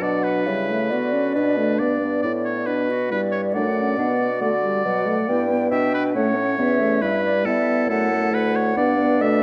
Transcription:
Already playing: F#3
0.01 B2 D4 D5 F#5
0.24 B4
0.46 C#3 G3 E4 E5
0.69 A3
0.90 D3 B3 F#4 D5
1.13 C#4
1.34 B2 D4 B4
1.57 A3
1.79 G2 B3 D5
2.01 B3
2.22 A2 E4 D5
2.45 C#5
2.66 B2 D4 B4
2.89 F#4
3.11 G2 G3 E4 B4 D5
3.32 C#5
3.54 F#2 A3 D4 D5 F#5
3.77 C#4
3.98 B2 B3 D4 F#5
4.20 F#4
4.41 D3 A3 D5
4.63 G3
4.84 B2 F#3 F#5
5.06 A3
5.28 G2 B3 E4 G5
5.49 B3
5.71 B2 D4 E5 G5
5.94 B4
6.14 A2 A3 C#4 C#5 F#5
6.36 C#4
6.58 E2 B3 C#4 E5
6.80 A3
7.01 G2 G3 E4 B4 E5
7.25 D5
7.45 G3 B3 E4 A4 E5
7.88 F#2 A3 A4 F#5
8.12 A3
8.32 D2 B4 F#5
8.56 C#5
8.76 G2 B3 D4 D5
8.97 B3
9.21 B2 A3 D5 E5

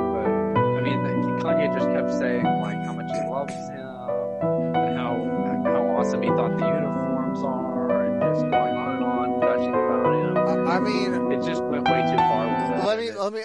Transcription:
Already playing: E2 G3 B3 E4 G4 E5 G5
0.25 G3 E4 A4
0.56 B2 B4
0.86 F#3 D4
1.16 B3 D4
1.48 F#3 D4 E5
1.80 B3 D4 D5
2.13 F#3 D4
2.41 E3 G3 B3 E4 F#5
3.10 E5
4.08 B4 D5
4.41 E3 B4 E5
4.58 B3
4.74 E4 B4 F#5
4.90 B3
5.07 C4
5.22 B3
5.37 G3
5.52 B3
5.65 E4 B4 D5
5.81 B3
5.96 G3 A4 C5
6.14 B3
6.27 E3 G4 B4
6.46 G3
6.62 E4 B4 E5
6.79 B3
6.95 C4
7.11 B3
7.27 G3
7.43 B3
7.58 E4
7.75 B3
7.89 G3 B4 D5
8.07 B3
8.21 D#3 B4 D#5
8.38 B3
8.52 F#4 D#5 F#5
8.71 B3
8.86 C4
8.99 B3
9.15 F#4
9.29 B3
9.42 F#4 B4 D#5
9.58 B3
9.73 F#4 A4 C5
9.89 B3
10.04 D#3 F#4 B4
10.21 F#3
10.36 F#4 B4 D#5
10.50 B3
10.65 C4
10.81 B3
10.94 F#4
11.11 B3
11.25 F#4
11.42 B3
11.55 F#4
11.71 B3
11.86 E3 E5 G5
12.04 B3
12.18 F#4 F#5 A5
12.33 B3
12.51 C4
12.66 B3
12.78 F#4

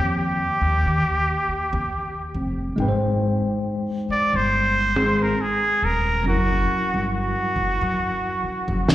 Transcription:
Already playing: D#3 A#3 G4 C#5
0.00 F2
0.18 G4
0.61 D#2
0.86 D#3
1.48 muted upright bass stroke
1.73 D#2
2.34 F1
2.76 G#1 G#3 D#4 G5
2.82 B4
2.88 C5
4.09 D5, muted upright bass stroke
4.33 G1 C5
4.96 G#1
5.22 A#4
5.41 G#4
5.82 D#1 A#4
6.24 F#1 F#3 C#4 E4
6.28 F#4 A#4
6.94 G1
7.15 F#4
7.56 F#1
7.81 F#2
8.43 muted upright bass stroke
8.68 F#1
8.88 snare

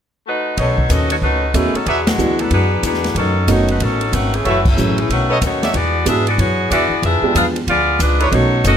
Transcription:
0.27 A3 D#4 F#4 B4
0.57 B1 B2 D#3 A3 C#4 D#4 F#4 A4 B4 C#5 D#5, kick, ride
0.78 kick
0.89 D#2 B2 D#3 A3 C#4 F#4 A4 D#5, kick, hi-hat pedal, ride
1.10 A3 D#4 F#4 C#5, ride
1.21 C#2 B2 D#3 A3 C#4 D#4 F#4 B4, kick
1.54 D#2 B2 D#3 E3 A3 B3 C#4 D#4 F#4 G#4, kick, hi-hat pedal, ride
1.74 F#3 C#4 D#4 A4, muted upright bass stroke, ride
1.86 E2 E3 F#3 G#3 B3 D4 F#4 G#4 D5 E5, kick, ride
2.07 D3 G#3 B3 F#4, snare, ride
2.18 D2 E3 G#3 B3 D4 E4 F#4, hi-hat pedal
2.39 F#3 B3 D4 A4, ride
2.51 F#2 E3 F#3 G#3 B3 D4 F#4 G#4, kick, ride
2.83 E2 E3 F#3 G#3 B3 D4 F#4 G#4, kick, hi-hat pedal, ride
2.94 snare
3.04 snare, ride
3.15 F#2 B2 D#3 F#3 A3 C#4 D#4 A4, kick, ride
3.47 F#1 B2 D#3 A3 B3 C#4 D#4 F#4 C#5, kick, hi-hat pedal, ride
3.68 A3 D#4 F#4 B4, ride
3.80 A1 B2 D#3 F#3 A3 C#4 D#4 A4, kick, ride
4.01 ride
4.12 G#1 B2 D#3 A3 C#4 F#4, kick, hi-hat pedal, ride
4.34 E3 A3 C#4 G#4, ride
4.45 F#1 F#2 E3 A3 C#4 F#4 A4 C#5 E5, kick, ride
4.65 F#3 A3 C#4 E4, kick, crash
4.77 A1 F#2 E3 F#3 A3 C#4 E4 G#4, hi-hat pedal
4.98 E3 A3 C#4 G#4, ride
5.09 B1 B2 D#3 A3 C#4 F#4, kick, ride
5.29 A4 B4 C#5 D#5
5.41 D#2 B2 D#3 A3 C#4 D#4 F#4 C#5, kick, hi-hat pedal, ride
5.62 F#4 G#4 D5 E5, snare, ride
5.73 E2 E3 G#3 B3 D4 F#4 G#4 D5, kick, ride
6.05 G#2 E3 G#3 B3 D4 E4 F#4 G#4 B4 E5, kick, hi-hat pedal, ride
6.27 B3 F#4 G#4 D5, ride
6.38 F#2 E3 G#3 B3 D4 F#4 G#4 C#5, kick, ride
6.70 E2 E3 G#3 B3 D4 F#4 G#4 D5 E5, kick, hi-hat pedal, ride
6.90 muted upright bass stroke
7.02 F2 F3 B3 D4 G#4 B4 E5, kick, ride
7.22 G#3 B3 D4 F4 G4, muted upright bass stroke
7.35 E2 F3 B3 D4 G#4 B4 F5, kick, hi-hat pedal, ride
7.56 ride
7.67 D2 F3 B3 D4 F4 G#4 D5, kick, ride
7.99 C#2 F3 G#3 B3 D4 F4 G#4 B4, kick, hi-hat pedal, ride
8.19 D#4 A4 B4 C#5, ride
8.31 B1 B2 D#3 A3 B3 C#4 D#4 F#4 C#5, kick, ride
8.64 F#1 B2 D#3 A3 C#4 F#4 A4 D#5, kick, hi-hat pedal, ride

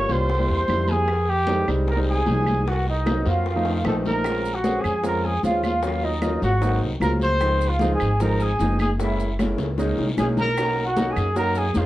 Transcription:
Already playing: C#5 C#6
0.09 C2 G3 A#3 C#4 F4 C5 C6, high conga, short guiro
0.29 high bongo, high conga, long guiro
0.38 G3 A#3 C4 E4
0.49 E2 C5 C6, high bongo, high conga
0.68 F2 G3 A#3 C4 E4, high bongo, low bongo, high conga, short guiro, claves
0.88 G#4 G#5, high bongo, high conga, short guiro
1.08 high bongo, long guiro, claves
1.27 G4 G5, high bongo, high conga
1.47 G3 G#3 C4 D#4, high bongo, high conga, short guiro
1.67 C2 G3 G#3 C4 D#4, high conga, short guiro, claves
1.86 A#4 A#5, high bongo, high conga, long guiro
1.97 G3 G#3 C4 D#4
2.06 G#4 G#5, high bongo, high conga
2.25 C2 F3 G#3 C4 D#4, high bongo, low bongo, high conga, short guiro
2.47 high bongo, high conga, short guiro, claves
2.66 F#4 F#5, high bongo, high conga, long guiro
2.86 D#4 D#5, high bongo, high conga
3.06 F#3 A#3 C4 D#4, high bongo, high conga, short guiro, claves
3.25 F2 F#3 A#3 C4 F4 F#4 F5, high conga, short guiro
3.46 high bongo, high conga, long guiro
3.56 F3 A3 C4 D#4
3.65 high bongo, high conga
3.84 A#1 F3 A3 C4 D#4 A4 A5, high bongo, high conga, short guiro, claves
4.05 A#4 A#5, low bongo, high conga, short guiro
4.24 G#3 C4 C#4 F4, high bongo, high conga, long guiro, claves, maracas
4.44 high bongo, high conga, maracas
4.53 F#4 F#5
4.64 G#3 C4 C#4 G#4, high bongo, high conga, short guiro, maracas
4.80 G#4 G#5
4.84 F2, high conga, short guiro, claves, maracas
5.03 G#3 C4 C#4 F4 A#4 A#5, high bongo, high conga, long guiro, maracas
5.24 G#4 G#5, high bongo, high conga
5.43 D#2 G#3 C4 C#4 F4 F5, high bongo, low bongo, high conga, short guiro, maracas
5.63 F4 F5, high bongo, high conga, short guiro, claves, maracas
5.82 F#3 A#3 C#4 F4 F5, high bongo, high conga, long guiro, maracas
6.03 D#4 D#5, high bongo, high conga
6.22 F#3 A#3 C#4 F4, high bongo, high conga, short guiro, claves, maracas
6.42 G#1 F#4 F#5, high conga, short guiro, maracas
6.61 F#3 A#3 C4 D#4, high bongo, high conga, long guiro, maracas
6.81 C2, high bongo, high conga
7.00 C#2 F#3 A#3 C4 F4 A#4 A#5, high bongo, low bongo, high conga, short guiro, claves, maracas
7.20 C5 C6, high bongo, high conga, short guiro, maracas
7.41 F3 G#3 C4 D#4, high bongo, long guiro, claves, maracas
7.60 high bongo, high conga, maracas
7.69 F4 F5
7.79 F3 G#3 C4 D#4, high bongo, high conga, short guiro, maracas
7.94 G#4 G#5
8.00 G#1, high conga, short guiro, claves, maracas
8.20 F3 G#3 C4 D#4 A#4 A#5, high bongo, high conga, long guiro, maracas
8.40 G#4 G#5, high bongo, high conga, maracas
8.59 F#1 F3 G#3 C4 D#4, high bongo, low bongo, high conga, short guiro, maracas
8.79 G#4 G#5, high bongo, high conga, short guiro, claves, maracas
8.99 G#3 A#3 C#4 E4 E5, high bongo, high conga, long guiro, maracas
9.18 high bongo, high conga, maracas
9.39 G#3 A#3 C#4 E4, high bongo, high conga, short guiro, claves, maracas
9.58 C#2, high bongo, high conga, short guiro, maracas
9.78 G#3 A#3 C#4 D#4, low bongo, high conga, long guiro, maracas
9.98 C2, low bongo, high conga
10.17 B1 G#3 A#3 C#4 D#4 G#4 G#5, low bongo, high conga, short guiro, claves, maracas
10.37 A#4 A#5, low bongo, high conga, short guiro, maracas
10.57 A#3 C#4 D#4 F#4, high bongo, high conga, long guiro, claves, maracas
10.78 high bongo, high conga
10.84 F#4 F#5
10.97 A#3 C#4 D#4 F#4, high bongo, high conga, short guiro, maracas
11.11 G#4 G#5
11.17 F#2, high conga, short guiro, claves, maracas
11.36 A#3 C#4 D#4 F#4 A#4 A#5, high bongo, high conga, long guiro, maracas
11.55 G#4 G#5, high bongo, high conga, maracas
11.74 F2 A#3 C#4 D#4 G#4 F5, high bongo, low bongo, high conga, short guiro, maracas
11.78 F4

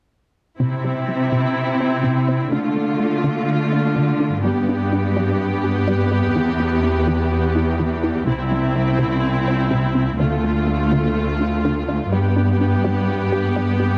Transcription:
0.60 C3 C4 E4
0.84 G3
1.08 G3
1.32 C3
1.80 C4
2.04 C3
2.28 C4
2.52 D3 A3 F4
2.76 A3
3.00 A3
3.24 D3
3.72 D4
3.96 D3
4.20 D4
4.44 G2 G3 B3 G4
4.69 D4
4.93 D4
5.16 G3
5.64 G4
5.88 G3
6.12 G4
6.36 E2 E3
6.60 B3
6.83 B3
7.07 E3
7.56 E4
7.80 E3
8.03 E4
8.27 C2 C3 C4 E4
8.52 G3
8.75 G3
8.99 C3
9.48 C4
9.71 C3
9.95 C4
10.20 D2 D3 A3 F4
10.44 A3
10.68 A3
10.92 D3
11.40 D4
11.65 D3
11.88 D4
12.11 G2 G3 B3 G4
12.36 D4
12.61 D4
12.84 G3
13.32 G4
13.56 G3
13.80 G4

